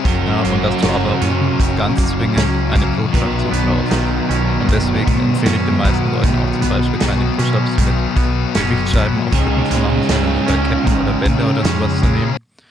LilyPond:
<<
  \new Staff \with { instrumentName = "Overdriven electric guitar" } { \time 4/4 \key b \lydian \tempo 4 = 78 <fis cis' fis' ais'>1 | <b, dis fis b dis' b'>1~ | <b, dis fis b dis' b'>1 | <cis gis cis' dis' gis'>1 | }
  \new Staff \with { instrumentName = "Clean electric guitar" } { \time 4/4 \key b \lydian dis8 ais8 dis8 cis'8 dis8 ais8 cis'8 ais8 | dis8 b8 dis8 cis'8 dis8 b8 cis'8 b8 | dis8 b8 dis8 cis'8 dis8 b8 cis'8 b8 | dis8 gis8 dis8 cis'8 dis8 gis8 cis'8 gis8 | }
  \new Staff \with { instrumentName = "Distorted electric guitar" } { \clef bass \time 4/4 \key b \lydian <fis, cis fis>8 <cis fis>4 <cis fis>4 <cis fis>8 <fis, cis fis>8 <cis fis>8 | <b, fis b>8 <fis b>4 <fis b>4 <fis b>8 <b, fis b>8 <fis b>8 | <b, fis b>8 <fis b>4 <fis b>4 <fis b>8 <b, fis b>8 <fis b>8 | <cis gis cis'>8 <gis cis'>4 <gis cis'>4 <gis cis'>8 <cis gis cis'>8 <gis cis'>8 | }
  \new Staff \with { instrumentName = "Fingered electric bass" } { \clef bass \time 4/4 \key b \lydian fis,,8 fis,,8 fis,,8 fis,8 fis,,8 fis,,8 cis,4 | b,,8 b,,8 b,,8 b,,8 fis,,8 b,8 fis,4 | b,,8 b,,8 b,,8 b,8 b,,8 b,,8 fis,,4 | cis,8 cis,8 cis,8 cis,8 gis,,8 cis8 eis,4 | }
  \new DrumStaff \with { instrumentName = "Drums" } \drummode { \time 4/4 <hh bd>8 hh8 <hh sn>8 hh8 <hh bd>8 <hh bd>8 <hh sn>8 <hh bd>8 | <hh bd>8 hh8 <hh sn>8 hh8 <hh bd>8 <hh bd>8 <hh sn>8 <hh bd>8 | <hh bd>8 hh8 <hh sn>8 hh8 <hh bd>8 <hh bd>8 <hh sn>8 <hh bd>8 | <hh bd>8 hh8 <hh sn>8 hh8 <hh bd>8 <hh bd>8 <hh sn>8 <hh bd>8 | }
>>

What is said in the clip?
Ja, und dass du aber oben ganz zwingend eine Protraktion brauchst. Und deswegen empfehle ich den meisten Leuten auch zum Beispiel keine Push-Ups mit Gewichtsscheiben auf dem Rücken zu machen, sondern lieber Ketten oder Bänder oder sowas zu nehmen,